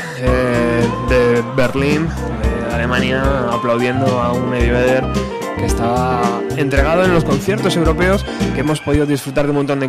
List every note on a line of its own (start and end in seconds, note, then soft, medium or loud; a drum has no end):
0.25 0.38 C2 medium
0.25 0.53 E3 medium
0.25 0.42 G3 medium
0.25 0.53 A#3 medium
0.25 0.42 A#3 medium
0.25 0.53 D4 medium
0.25 0.41 E4 medium
0.25 0.54 G4 medium
0.25 0.54 D#5 medium
0.25 kick medium
0.25 closed hi-hat medium
0.42 muted clean electric guitar stroke soft
0.54 1.37 A#1 medium
0.54 0.69 G3 soft
0.54 0.69 A#3 soft
0.54 0.80 E4 medium
0.54 0.68 E4 medium
0.54 0.81 C5 medium
0.54 closed hi-hat medium
0.69 1.38 E3 medium
0.69 1.38 A#3 medium
0.69 1.38 D4 medium
0.69 muted clean electric guitar stroke soft
0.81 1.87 C5 medium
0.81 muted clean electric guitar stroke soft
0.81 snare medium
0.81 closed hi-hat medium
1.08 1.23 G3 soft
1.08 1.23 A#3 medium
1.08 1.22 E4 medium
1.08 kick medium
1.08 closed hi-hat medium
1.23 muted clean electric guitar stroke soft
1.36 1.51 G3 medium
1.36 1.51 A#3 medium
1.36 1.49 E4 medium
1.36 closed hi-hat medium
1.51 muted clean electric guitar stroke soft
1.63 muted clean electric guitar stroke soft
1.63 closed hi-hat medium
1.77 1.98 E2 medium
1.90 2.05 G3 medium
1.90 2.04 A#3 medium
1.90 2.03 E4 medium
1.90 snare medium
1.90 closed hi-hat medium
2.05 2.44 C2 medium
2.05 muted clean electric guitar stroke soft
2.16 2.35 E3 medium
2.16 2.35 A#3 medium
2.16 2.35 D4 medium
2.16 muted clean electric guitar stroke soft
2.16 closed hi-hat medium
2.31 2.42 A#3 soft
2.31 2.43 E4 medium
2.43 2.55 F2 medium
2.43 2.70 G3 medium
2.43 2.71 A3 medium
2.43 2.58 C4 medium
2.43 2.58 D#4 medium
2.43 2.70 D#4 medium
2.43 2.57 A4 medium
2.43 kick loud
2.43 closed hi-hat medium
2.58 muted clean electric guitar stroke soft
2.58 muted fingered electric bass stroke soft
2.70 3.55 D#2 medium
2.70 2.86 C4 medium
2.70 2.85 D#4 medium
2.70 2.84 A4 medium
2.70 closed hi-hat medium
2.85 3.55 G3 medium
2.85 3.56 A3 medium
2.85 3.56 C4 medium
2.85 muted clean electric guitar stroke soft
2.97 muted clean electric guitar stroke soft
2.97 snare medium
2.97 closed hi-hat medium
3.24 3.40 C4 medium
3.24 3.40 D#4 medium
3.24 3.38 A4 medium
3.24 kick medium
3.24 closed hi-hat medium
3.39 muted clean electric guitar stroke soft
3.51 3.67 C4 medium
3.51 3.66 D#4 medium
3.51 3.65 A4 medium
3.51 3.79 C6 medium
3.51 closed hi-hat medium
3.67 muted clean electric guitar stroke soft
3.79 3.95 G5 medium
3.79 muted clean electric guitar stroke soft
3.79 closed hi-hat soft
3.95 4.15 A2 medium
3.95 4.07 F5 medium
4.06 4.21 C4 medium
4.06 4.21 D#4 medium
4.06 4.20 A4 medium
4.06 4.23 D#5 medium
4.06 snare medium
4.06 closed hi-hat medium
4.21 4.42 F2 medium
4.21 4.34 C5 medium
4.21 muted clean electric guitar stroke soft
4.33 4.52 G3 medium
4.33 4.52 A3 medium
4.33 4.52 D#4 medium
4.33 4.61 C5 medium
4.33 muted clean electric guitar stroke soft
4.33 closed hi-hat medium
4.47 4.60 D#4 soft
4.47 4.60 A4 soft
4.60 4.81 C2 medium
4.60 4.75 G3 medium
4.60 4.75 A#3 medium
4.60 5.14 A#3 medium
4.60 5.14 D4 medium
4.60 5.14 E4 medium
4.60 4.74 E4 medium
4.60 4.74 G4 medium
4.60 kick loud
4.60 closed hi-hat medium
4.75 muted clean electric guitar stroke soft
4.87 5.02 G3 medium
4.87 5.02 A#3 medium
4.87 5.02 E4 medium
4.87 5.01 G4 medium
4.87 5.03 G5 medium
4.87 closed hi-hat medium
5.02 5.23 C2 medium
5.02 5.15 D#5 medium
5.02 muted clean electric guitar stroke soft
5.14 5.30 C5 medium
5.14 snare medium
5.14 closed hi-hat medium
5.29 5.42 A#4 medium
5.29 muted clean electric guitar stroke soft
5.41 5.56 G3 medium
5.41 5.56 A#3 medium
5.41 5.87 A#3 medium
5.41 5.87 D4 medium
5.41 5.87 E4 medium
5.41 5.56 E4 medium
5.41 5.55 G4 medium
5.41 5.57 C5 medium
5.41 closed hi-hat medium
5.56 5.87 G2 medium
5.56 5.69 A#4 medium
5.56 muted clean electric guitar stroke soft
5.69 7.28 G4 medium
5.69 muted clean electric guitar stroke soft
5.69 kick medium
5.69 closed hi-hat medium
5.83 5.95 G3 soft
5.83 5.95 A#3 medium
5.83 5.96 E4 medium
5.83 5.96 G4 medium
5.96 6.17 E2 medium
5.96 muted clean electric guitar stroke soft
5.96 closed hi-hat medium
6.10 6.54 A#3 medium
6.10 6.22 A#3 soft
6.10 6.54 D4 medium
6.10 6.23 E4 soft
6.10 6.54 E4 medium
6.10 6.23 G4 soft
6.23 6.38 G3 medium
6.23 6.38 A#3 medium
6.23 6.37 E4 medium
6.23 6.37 G4 medium
6.23 snare medium
6.23 closed hi-hat medium
6.50 6.71 C3 medium
6.50 muted clean electric guitar stroke soft
6.50 closed hi-hat medium
6.76 7.30 A#3 medium
6.76 7.30 D4 medium
6.76 7.30 E4 medium
6.76 kick loud
6.76 closed hi-hat medium
6.92 muted clean electric guitar stroke soft
7.04 7.37 A#1 medium
7.04 7.19 G3 medium
7.04 7.19 A#3 medium
7.04 7.19 E4 medium
7.04 7.18 G4 medium
7.04 closed hi-hat medium
7.20 muted clean electric guitar stroke soft
7.31 snare loud
7.31 closed hi-hat medium
7.46 7.89 C3 medium
7.46 muted clean electric guitar stroke soft
7.58 7.74 G3 medium
7.58 8.04 A#3 medium
7.58 7.74 A#3 medium
7.58 8.04 D4 medium
7.58 8.04 E4 medium
7.58 7.73 E4 medium
7.58 7.73 G4 medium
7.58 closed hi-hat medium
7.74 muted clean electric guitar stroke soft
7.85 muted clean electric guitar stroke soft
7.85 kick medium
7.85 closed hi-hat medium
8.01 8.22 C2 medium
8.01 8.12 G3 medium
8.01 8.13 A#3 medium
8.01 8.13 E4 medium
8.01 8.13 G4 medium
8.12 8.38 C5 medium
8.12 muted clean electric guitar stroke soft
8.12 closed hi-hat medium
8.27 8.70 A#3 medium
8.27 8.39 A#3 soft
8.27 8.70 D4 medium
8.27 8.70 E4 medium
8.27 8.40 E4 medium
8.27 8.40 G4 medium
8.39 8.61 A#1 medium
8.39 8.54 G3 medium
8.39 8.55 A#3 medium
8.39 8.55 E4 medium
8.39 8.54 G4 medium
8.39 8.90 G5 medium
8.39 snare medium
8.39 closed hi-hat medium
8.55 muted clean electric guitar stroke soft
8.67 muted clean electric guitar stroke soft
8.67 closed hi-hat medium
8.92 8.96 A#3 medium
8.92 8.96 E4 medium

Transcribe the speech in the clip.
eh, de Berlín, de Alemania aplaudiendo a un Eddie Vedder que estaba entregado en los conciertos europeos, que hemos podido disfrutar de un montón de